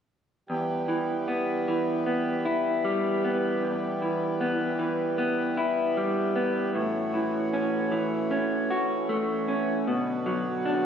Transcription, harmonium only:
0.49 E3 G3 B3 G4
6.76 A3 C#4 F#4
9.87 D3 F#3 B3

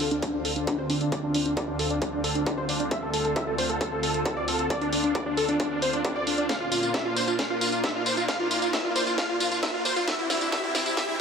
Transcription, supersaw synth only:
0.00 A4
0.11 D4
0.22 D4
0.34 D4
0.45 A4
0.56 D4
0.67 D4
0.78 C5
0.90 D4
1.01 D4
1.12 D5
1.24 D4
1.35 D4
1.46 D4
1.57 D5
1.68 D4
1.79 A4
1.90 D4
2.02 D4
2.13 D4
2.24 A4
2.35 D4
2.46 D4
2.58 C5
2.69 D4
2.80 D4
2.91 E5
3.03 A4
3.14 A4
3.25 A4
3.36 E5
3.47 A4
3.58 C5
3.70 A4
3.81 A4
3.92 A4
4.03 A4
4.15 A4
4.26 A4
4.37 D5
4.48 A4
4.59 A4
4.70 D5
4.82 D4
4.93 D4
5.04 D4
5.15 D5
5.26 D4
5.37 A4
5.49 D4
5.60 D4
5.71 D4
5.82 C5
5.93 D4
6.05 D4
6.16 D5
6.27 D4
6.38 D4
6.49 F5
6.60 F4
6.72 F4
6.83 F4
6.94 E5
7.05 F4
7.16 C5
7.28 F4
7.39 F5
7.50 F4
7.61 F4
7.73 F4
7.84 E5
7.95 F4
8.06 C5
8.17 F4
8.29 F5
8.40 F4
8.51 F4
8.62 F4
8.74 E5
8.85 F4
8.96 C5
9.07 F4
9.18 F5
9.29 F4
9.41 F4
9.52 F4
9.63 E5
9.74 F4
9.85 C5
9.96 F4
10.08 E5
10.19 E4
10.30 E4
10.42 E4
10.53 E5
10.64 E4
10.75 E4
10.86 E4
10.97 E5
11.09 E4

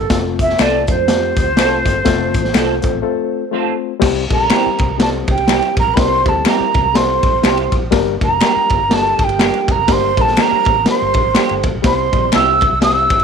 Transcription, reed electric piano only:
0.10 A3 C4 F4 A4
0.58 A3 C4 F4 A4
0.87 A3 C4 F4 A4
1.07 A3 C4 F4 G4
1.56 A3 C4 F4 G#4
1.63 A4
2.05 A3 C4 F4 A4
2.53 A3 C4 F4 A4
2.82 A3 C4 F4 A4
3.02 A3 C4 F4 A4
3.51 A3 C4 F4 C5
4.00 G3 C4 E4 G4 C5
4.30 G3 C4 E4 G4 A4
4.50 G3 C4 E4 G4 C5
4.98 G3 C4 E4 G4 C5
5.47 G3 C4 E4 G4 C5
5.95 G3 C4 E4 G4 A#4
6.24 G3 C4 E4 G4 C5
6.44 G3 C4 E4 G4 C5
6.93 G3 C4 E4 G4 A4
7.42 G3 C4 E4 G4 C5
7.91 G3 A#3 D4 G4 A#4
8.20 G3 A#3 D4 G4 A#4
8.41 G3 A#3 D4 G4 A#4
8.89 G3 A#3 D4 G4 A#4
9.38 G3 A#3 D4 G4 A4
9.45 A#4
9.87 G3 A#3 D4 G4 A#4
10.17 G3 A#3 D4 G4 A#4
10.36 G3 A3 D4 G4 C5
10.42 A#3
10.84 G3 A#3 D4 G4 A#4
11.35 G3 A#3 D4 G4 A4
11.83 G3 C4 E4 G4 C5
12.12 G3 C4 E4 G4 D5
12.32 G3 C4 E4 G4 C5
12.81 G3 C4 E4 G4 C5

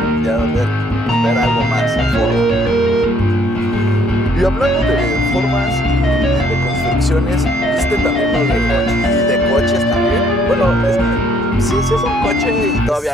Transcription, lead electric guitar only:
1.09 A#5
1.26 F5
1.43 A#5
1.61 F5
1.79 D#5
1.99 F5
2.14 C#5
2.31 A#4
2.50 C#5
2.66 A#4
4.64 C#5
4.82 D#5
4.99 F5
6.04 D#5
6.23 C#5
6.40 F5
7.46 F5
7.63 D#5
7.79 F5
7.99 F5
8.16 D#5
8.34 F5
8.50 F5
8.70 C#5
8.87 F5
9.05 D5
11.71 C#6
12.06 G#5
12.24 F5
12.43 A5

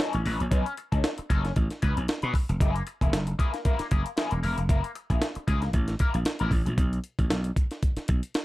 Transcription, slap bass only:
0.14 A1
0.26 A1
0.41 A#1
0.52 B1
0.92 C#2
1.19 muted slap bass stroke
1.30 F#1
1.56 A1
1.83 C#2
1.97 B1
2.23 B2
2.49 F1
2.61 F#1
3.01 E1
3.13 F#1
3.80 muted slap bass stroke
3.92 F#1
4.32 E1
4.44 E1
4.58 F1
4.69 F#1
5.10 A#1
5.36 muted slap bass stroke
5.48 C#2
5.74 A1
6.14 A#1
6.41 A1
6.51 A1
6.66 A#1
6.78 B1
7.19 A1
7.30 B1
7.97 muted slap bass stroke
8.09 B1

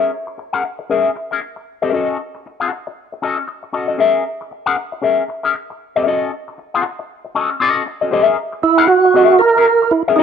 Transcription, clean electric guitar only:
Already playing: G#4 A#4 E5
0.27 muted clean electric guitar stroke
0.38 muted clean electric guitar stroke
0.53 C#4 G#4 A#4 F#5
0.64 muted clean electric guitar stroke
0.79 muted clean electric guitar stroke
0.90 C#4 G#4 A#4 E5
1.16 muted clean electric guitar stroke
1.31 C#4 G#4 A#4 E5
1.40 muted clean electric guitar stroke
1.56 muted clean electric guitar stroke
1.82 C#4 G#4 A#4 E5
1.93 C#4 F#4 A4 D#5
2.35 muted clean electric guitar stroke
2.46 muted clean electric guitar stroke
2.60 C#4 F#4 A4 F#5
2.71 muted clean electric guitar stroke
2.87 muted clean electric guitar stroke
3.12 muted clean electric guitar stroke
3.22 C#4 F#4 A4 D#5
3.38 muted clean electric guitar stroke
3.47 muted clean electric guitar stroke
3.63 muted clean electric guitar stroke
3.73 C#4 F#4 A4 D#5
3.88 C#4 F#4 A4 D#5
3.98 C#4 G#4 A#4 E5
4.41 muted clean electric guitar stroke
4.51 muted clean electric guitar stroke
4.66 C#4 G#4 A#4 F#5
4.77 muted clean electric guitar stroke
4.92 muted clean electric guitar stroke
5.02 C#4 G#4 A#4 E5
5.28 muted clean electric guitar stroke
5.43 C#4 G#4 A#4 E5
5.55 muted clean electric guitar stroke
5.70 muted clean electric guitar stroke
5.96 C#4 G#4 A#4 E5
6.06 C#4 F#4 A4 D#5
6.48 muted clean electric guitar stroke
6.58 muted clean electric guitar stroke
6.74 C#4 F#4 A4 F#5
6.85 muted clean electric guitar stroke
6.99 muted clean electric guitar stroke
7.25 muted clean electric guitar stroke
7.35 C#4 F#4 A4 D#5
7.50 muted clean electric guitar stroke
7.60 C#4 F#4 A4 D#5
7.86 muted clean electric guitar stroke
8.01 C#4 F#4 A4 D#5
8.11 C#4 G#4 A#4 E5
8.52 muted clean electric guitar stroke
8.62 muted clean electric guitar stroke
8.77 C#4 G#4 A#4 F#5
8.88 muted clean electric guitar stroke
9.05 muted clean electric guitar stroke
9.14 C#4 G#4 A#4 E5
9.40 muted clean electric guitar stroke
9.56 C#4 G#4 A#4 E5
9.67 muted clean electric guitar stroke
9.82 muted clean electric guitar stroke
10.08 C#4 G#4 A#4 E5
10.18 C#4 F#4 A4 D#5

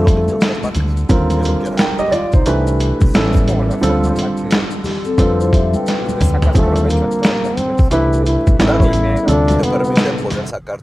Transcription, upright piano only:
Already playing: D3 G3 C4 F4 A4
1.09 D3 G3 C4 F4 A#4
1.77 A#4 G5
1.99 G4 D#5
2.11 F4 D5
2.34 D#4 C5
2.46 E3 A3 D4 G4 B4
3.15 G3 B3 C#4 E4 A4
3.81 D3 G3 C4 F4 A4
5.18 D3 G3 C4 F4 A4
6.54 D3 G3 C4 F4 G#4
6.63 A4
7.91 E3 A3 D4 G4 B4
8.59 G3 B3 C#4 E4 G4
8.66 A4
9.27 C3 D3 G3 F4 A4

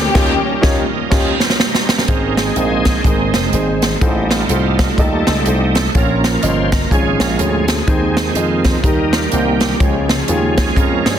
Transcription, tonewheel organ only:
Already playing: G#3 C4 D4 F4 A#4
0.16 F3 C#4 D#4 F4 A#4
0.22 G3
0.93 D#5
1.11 F5
1.41 G5
1.59 D#4 C5 A#5
1.89 C#4 A#4
2.08 G#3 C4 D#4
2.38 G#4
2.98 D4
3.05 D#4
4.01 G3 A3 D#4
4.29 F4
4.99 A4
5.76 A4
5.91 A4
5.97 F3 A#3 C#4 A#4
6.45 C5
6.75 A#4
6.93 F3 G#3 C#4 G#4
7.22 A#4
7.40 G#4
7.70 G#4
7.88 D#3 G#3 C4
8.32 E4
8.39 F4
8.84 D#3 G3 A#3 D#4
9.14 F4
9.34 G4
9.81 F3 G#3 C#4
10.57 G#4
10.76 A#4
11.05 G#4

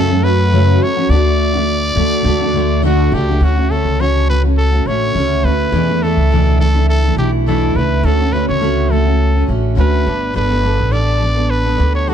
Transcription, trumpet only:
Already playing: A4
0.24 B4
0.83 C#5
1.10 D5
2.86 F#4
3.14 G4
3.44 F#4
3.71 A4
4.01 C#5
4.30 B4
4.57 A4
4.87 C#5
5.45 B4
6.03 A4
6.60 A4
6.90 A4
7.18 G4
7.48 A4
7.76 B4
8.05 A4
8.33 B4
8.49 C#5
8.92 A4
9.79 B4
10.36 B4
10.92 D5
11.50 B4
11.95 C#5
12.09 F#4

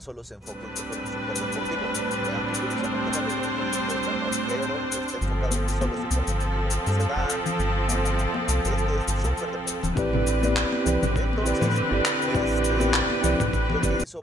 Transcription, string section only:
0.46 A2 G3 C4 D4 B4
2.84 C5
5.22 F3 C4 A4
9.97 D3 C4 G4 B4

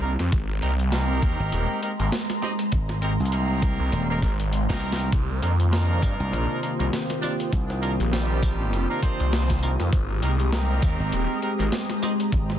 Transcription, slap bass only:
1.40 G#1
2.73 G#1
3.20 C2
3.92 D#1
4.70 C2
6.20 C2
7.53 C2
11.00 G#1
12.33 G#1

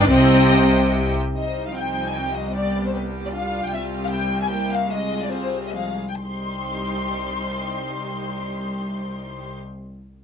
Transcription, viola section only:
0.01 D4
0.10 C4
1.35 G3 D#4
1.74 F3 C4
2.55 G3 B3
3.35 D4
3.72 G3 C4
4.51 A#3
4.92 G#3 C4
5.31 G3 C4
5.74 F3 G#3
6.19 G3 D#4

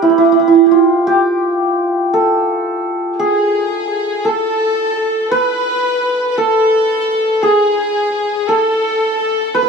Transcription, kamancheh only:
3.19 G#4
3.91 G#4
4.26 A4
4.96 A4
5.32 B4
6.38 A4
7.43 G#4
8.13 G#4
8.47 A4
9.19 A4
9.55 B4

